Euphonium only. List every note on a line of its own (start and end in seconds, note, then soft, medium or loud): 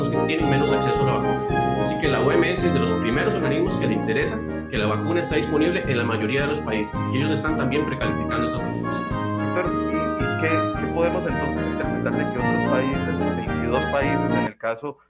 0.13 0.38 G4 medium
0.40 0.65 G#4 loud
0.67 1.51 G#4 loud
1.49 1.77 F4 loud
1.76 2.02 D#4 medium
2.02 2.59 G4 loud
2.58 2.84 F4 medium
2.85 3.13 D#4 medium
3.12 3.41 F4 medium
3.39 3.65 D#4 medium
3.66 4.43 C#4 medium
4.75 6.35 C4 medium
6.39 6.51 G#3 medium
6.66 6.78 A#3 medium
6.93 7.18 C4 medium
7.20 7.33 G#3 medium
7.49 7.73 A#3 medium
7.76 7.88 C4 medium
8.02 8.27 C#4 medium
8.30 8.55 D#4 medium
8.57 8.70 A#3 medium
8.84 8.96 C#4 medium
9.11 9.23 C4 medium
9.38 9.68 C#4 medium
9.66 9.92 D#4 medium
9.93 10.22 D#4 medium
10.20 10.47 F4 medium
10.48 10.73 D#4 medium
10.74 11.04 G3 medium
11.02 11.29 G#3 medium
11.30 11.55 A#3 medium
11.57 11.69 F3 medium
11.85 11.97 G3 medium
12.12 12.37 G#3 medium
12.39 12.68 A#3 loud
12.66 12.92 C4 loud
12.93 13.18 F3 medium
13.19 13.32 G#3 medium
13.47 13.59 G3 medium
13.75 13.87 G#3 medium
14.02 14.27 A#3 loud
14.30 14.42 A#3 loud